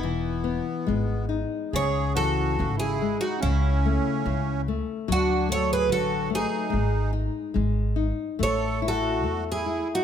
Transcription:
<<
  \new Staff \with { instrumentName = "Twelve-string acoustic guitar" } { \time 2/4 \key gis \phrygian \tempo 4 = 72 e'4. r8 | \key cis \minor cis''8 a'8. gis'8 fis'16 | e'4. r8 | fis'8 cis''16 b'16 a'8 gis'8~ |
gis'8 r4. | cis''8 a'8. gis'8 fis'16 | }
  \new Staff \with { instrumentName = "Accordion" } { \time 2/4 \key gis \phrygian b4. r8 | \key cis \minor gis'8 fis'8. e'8 dis'16 | cis'4. r8 | d'8 a'16 gis'16 fis'8 dis'8~ |
dis'8 r4. | a'8 fis'8. e'8 dis'16 | }
  \new Staff \with { instrumentName = "Nylon-string guitar" } { \clef bass \time 2/4 \key gis \phrygian e8 b8 gis8 dis'8 | \key cis \minor cis8 e8 cis8 gis8 | cis8 a8 cis8 a8 | fis8 a8 d8 a8 |
gis8 dis'8 gis8 dis'8 | a8 e'8 a8 e'8 | }
  \new Staff \with { instrumentName = "Upright bass" } { \clef bass \time 2/4 \key gis \phrygian e,,4 gis,,4 | \key cis \minor cis,4 gis,,4 | cis,4 cis,4 | d,4 a,,4 |
gis,,4 gis,,4 | a,,4 e,4 | }
>>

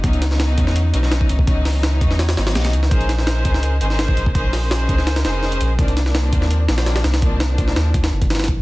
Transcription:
<<
  \new Staff \with { instrumentName = "String section" } { \time 4/4 \key des \lydian \tempo 4 = 167 <fes ges ces' des' ees'>8. <fes ges ces' des' ees'>4.~ <fes ges ces' des' ees'>16 <fes ges ces' des' ees'>16 <fes ges ces' des' ees'>4~ <fes ges ces' des' ees'>16 | <fes ges ces' des' ees'>8. <fes ges ces' des' ees'>4.~ <fes ges ces' des' ees'>16 <fes ges ces' des' ees'>16 <fes ges ces' des' ees'>4~ <fes ges ces' des' ees'>16 | <des' ees' aes' bes' c''>8. <des' ees' aes' bes' c''>4.~ <des' ees' aes' bes' c''>16 <des' ees' aes' bes' c''>16 <des' ees' aes' bes' c''>4~ <des' ees' aes' bes' c''>16 | <des' ees' aes' bes' c''>8. <des' ees' aes' bes' c''>4.~ <des' ees' aes' bes' c''>16 <des' ees' aes' bes' c''>16 <des' ees' aes' bes' c''>4~ <des' ees' aes' bes' c''>16 |
<ees f bes c' d'>8. <ees f bes c' d'>4.~ <ees f bes c' d'>16 <ees f bes c' d'>16 <ees f bes c' d'>4~ <ees f bes c' d'>16 | <ees f bes c' d'>8. <ees f bes c' d'>4.~ <ees f bes c' d'>16 r4. | }
  \new Staff \with { instrumentName = "Sub bass" } { \clef bass \time 4/4 \key des \lydian des,4. fes,4 ces,4 des,8~ | des,4. fes,4 aes,,8 ces,8 des,8 | bes,,4. des,4 aes,,4 bes,,8~ | bes,,4. des,4 f,,4 bes,,8 |
c,4. ees,4 bes,,4 c,8~ | c,4. ees,4 g,,4 bes,,8 | }
  \new DrumStaff \with { instrumentName = "Drums" } \drummode { \time 4/4 <hh bd>16 hh16 <hh sn>16 sn16 <hh sn>8 <hh bd>16 sn16 hh8 hh16 sn16 <hh sn>16 bd16 hh16 bd16 | <hh bd>8 <hho sn>8 <hh sn>8 <hh bd>16 sn16 <hh sn>16 <hh sn>16 <hh sn>16 <hh sn>16 <hh sn>16 <hh sn>16 hh16 sn16 | <hh bd>16 hh16 <hh sn>16 sn16 <hh sn>8 <hh bd>16 sn16 hh8 hh16 sn16 <hh sn>16 bd16 hh16 bd16 | <hh bd>8 <hho sn>8 <hh sn>8 <hh bd>16 sn16 <hh sn>16 <hh sn>16 <hh sn>8 sn16 hh16 hh8 |
<hh bd>16 hh16 <hh sn>16 sn16 <hh sn>8 <hh bd>16 sn16 hh8 <hh sn>16 <hh sn>16 <hh sn>16 <hh sn>16 <hh sn>16 <hh sn>16 | <hh bd>8 <hh sn>8 <hh bd>16 sn16 <hh sn>8 <hh bd>16 <hh sn>8 <hh bd>16 <hh sn>32 <hh sn>32 <hh sn>32 <hh sn>32 <hh bd>8 | }
>>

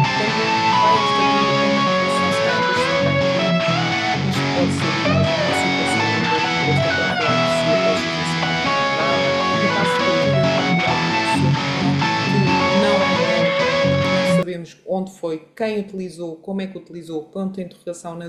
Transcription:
<<
  \new Staff \with { instrumentName = "Lead electric guitar" } { \time 4/4 \key fis \minor \tempo 4 = 133 a''4. b''8 cis'''8 gis''8 cis''8. cis''16~ | \tuplet 3/2 { cis''4 cis''8~ cis''8 b'4 cis''4 cis''8~ cis''8 e''4 } | fis''4 r2 e''4 | fis''8. fis''16 a''4 fis''8. e''16 fis''8 e''8~ |
e''4. r4 fis''8 cis''8. cis''16~ | \tuplet 3/2 { cis''4 cis''8~ cis''8 b'4 cis''4 e''8~ e''8 fis''4 } | a''4 r4. a''4~ a''16 cis''16~ | \tuplet 3/2 { cis''4 cis''8 } cis''4 cis''2 | }
  \new Staff \with { instrumentName = "Distorted electric guitar" } { \clef bass \time 4/4 \key fis \minor <bis, g bis>8 <a, e a>4 <b, fis b>8 <cis gis cis'>2 | <fis, cis fis>4 <a, e a>8 r8 <e b e'>8 <fis, cis>8 <fis, cis fis>8 r8 | <e, b, e>8 <a, e a>8 <fis, cis>8 <fis, cis fis>8 <fis, cis>8 <a, e a>8 <fis, cis>8 <fis, cis fis>8 | <fis, cis fis>4 <a, e a>8 r8 <e b e'>8 <fis, cis>8 <fis, cis fis>8 r8 |
<e, b, e>4 <fis, cis fis>8 <e b e'>4. <cis gis cis'>4 | <fis, cis fis>4 <a, e a>8 r8 <e b e'>8 <fis, cis>8 <fis, cis fis>8 r8 | <e, b, e>8 <a, e a>8 <fis, cis>8 <fis, cis fis>8 <fis, cis>8 <a, e a>8 <fis, cis>8 <fis, cis fis>8 | <fis, cis fis>4 <a, e a>8 r8 <e b e'>8 <fis, cis>8 <fis, cis fis>8 r8 | }
>>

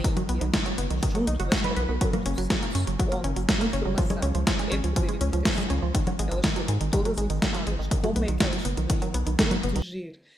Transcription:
<<
  \new Staff \with { instrumentName = "Synth arpeggio sound" } { \clef bass \time 4/4 \key b \lydian \tempo 4 = 122 dis16 fis16 b16 dis16 dis16 fis16 b16 dis16 dis16 fis16 dis'16 fis'16 fis'16 b'16 b'16 b16 | fis16 ais16 cis'16 fis16 fis16 ais16 cis'16 fis16 fis16 ais16 cis'16 fis16 fis16 ais16 cis'16 fis16 | eis16 gis16 cis'16 eis16 eis16 gis16 cis'16 eis16 eis16 gis16 cis'16 eis16 eis16 gis16 cis'16 eis16 | dis16 fis16 gis16 dis16 dis16 fis16 gis16 dis16 dis16 fis16 gis16 dis16 dis16 fis16 gis16 dis16 |
dis16 fis16 b16 dis16 dis16 fis16 b16 dis16 dis16 fis16 b16 dis16 dis16 fis16 b16 dis16 | }
  \new Staff \with { instrumentName = "Analog synth bass" } { \clef bass \time 4/4 \key b \lydian r8 b,,16 b,,16 r8 fis,,16 b,,16 r8 b,,16 fis,,16 r8 b,,16 b,,16 | r8 fis,,16 fis,,16 r8 fis,16 fis,,16 r8 fis,,16 fis,,16 r8 fis,,16 fis,,16 | r8 cis,16 cis,16 r8 gis,,16 cis,16 r8 cis,16 cis,16 r8 cis,16 cis,16 | r8 gis,,16 gis,,16 r8 gis,16 gis,,16 r8 gis,,16 gis,,16 r8 gis,,16 gis,,16 |
r8 b,,16 b,,16 r8 fis,,16 b,,16 r8 b,,16 b,,16 r8 fis,,16 b,,16 | }
  \new DrumStaff \with { instrumentName = "Drums" } \drummode { \time 4/4 <hh bd>16 <cgho hh>16 hh16 hh16 <hh bd sn>16 hh16 hh16 hh16 <hh bd>16 hh16 hh16 hh16 <hh bd sn>16 <cgho hh>16 hh8 | <hh bd>16 <cgho hh>16 hh16 hh16 <hh bd sn>16 hh16 hh16 hh16 <hh bd>16 hh16 hh16 hh16 <hh bd sn>16 hh16 hh8 | <hh bd>16 <cgho hh>16 hh16 hh16 <hh bd sn>16 hh16 hh16 hh16 <hh bd>16 hh16 hh16 hh16 <hh bd sn>16 <cgho hh>16 hh8 | <hh bd>16 <cgho hh>16 hh16 hh16 <hh bd sn>16 hh16 hh16 hh16 <hh bd>16 hh16 hh16 hh16 <hh bd sn>16 hh16 hh8 |
<hh bd>16 <cgho hh>16 hh16 hh16 <hh bd sn>16 hh16 hh16 hh16 <hh bd>16 hh16 hh16 hh16 <hh bd sn>16 <cgho hh>16 hh16 hh16 | }
>>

